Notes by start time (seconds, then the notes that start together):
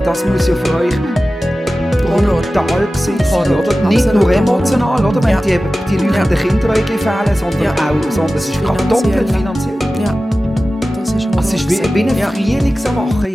Already playing: F#3 B3 D#4 F#4 B4 C#5
0.14 B4, closed hi-hat
0.27 B1
0.40 B4, kick, closed hi-hat, cowbell
0.53 B2
0.65 B1, snare, closed hi-hat
0.91 C#2, closed hi-hat
1.04 mid tom
1.16 E1 E3 E4 G#4 B4 D#5, kick, closed hi-hat
1.42 E1 C#5, closed hi-hat
1.67 E1, snare, closed hi-hat
1.80 E2
1.92 E1 B4, kick, closed hi-hat
2.18 G#4, kick, closed hi-hat
2.31 E1
2.43 closed hi-hat, cowbell
2.56 E2
2.68 E1, snare, closed hi-hat
2.94 F#1, closed hi-hat
3.07 mid tom
3.20 F#1 F#3 C#4 F#4 A4 C#5 D#5, kick, closed hi-hat
3.45 F#1 C#5, closed hi-hat
3.70 F#1, snare, closed hi-hat
3.83 F#2
3.96 F#1 B4, kick, closed hi-hat, mid tom
4.21 A4, kick, closed hi-hat, high tom
4.34 F#1, high tom
4.47 closed hi-hat
4.59 F#2, mid tom
4.72 F#1, closed hi-hat, mid tom
4.97 G#1, closed hi-hat, floor tom
5.10 floor tom
5.23 F#1 F#3 C#4 F#4 A4 C#5, kick, closed hi-hat
5.48 F#1, closed hi-hat
5.61 F#1
5.74 snare, closed hi-hat
5.86 F#1
5.99 closed hi-hat, mid tom
6.12 F#2
6.25 F#1, kick, closed hi-hat
6.50 F#1, kick, closed hi-hat
6.63 F#1
6.75 F#1, snare, closed hi-hat
7.01 F#2, closed hi-hat
7.26 F#1 B3, kick, closed hi-hat
7.52 F#1, closed hi-hat
7.64 F#1
7.77 snare, closed hi-hat
7.90 F#1
8.02 closed hi-hat, mid tom
8.15 F#2
8.28 F#1, closed hi-hat
8.54 F#1, closed hi-hat
8.66 F#1
8.79 F#1 B3, snare, closed hi-hat
9.04 F#2 A3, kick, closed hi-hat
9.30 F#1 C#4 F#4 A4 C#5, kick, closed hi-hat
9.55 F#1 C#4, closed hi-hat
9.81 F#1 B3, snare, closed hi-hat
9.93 F#2
10.06 F#1 A3, closed hi-hat
10.32 kick, closed hi-hat
10.44 F#1
10.57 F#1, kick, closed hi-hat
10.82 A1 B3, snare, closed hi-hat
11.08 G#1 A3, closed hi-hat
11.33 F#1, kick, closed hi-hat
11.58 F#1 C#4, closed hi-hat
11.84 F#1 B3, snare, closed hi-hat
11.97 F#2
12.09 F#1 A3, closed hi-hat
12.35 closed hi-hat
12.48 F#1
12.60 F#1, kick, closed hi-hat
12.85 A1 B3, snare, closed hi-hat
13.11 G#1 G#3, kick, closed hi-hat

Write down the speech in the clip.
Das muss ja für euch. Brutal gewesen Horror. oder? Nicht nur emotional, oder? Wenn Ja. die, die leuchtenden Ja. Kinderäugel fehlen, sondern Ja. auch, sondern es ist Finanziell. doppelt finanziell. Ja, das ist Horror. Also es ist wie, wie ein ja. Frühlingserwachen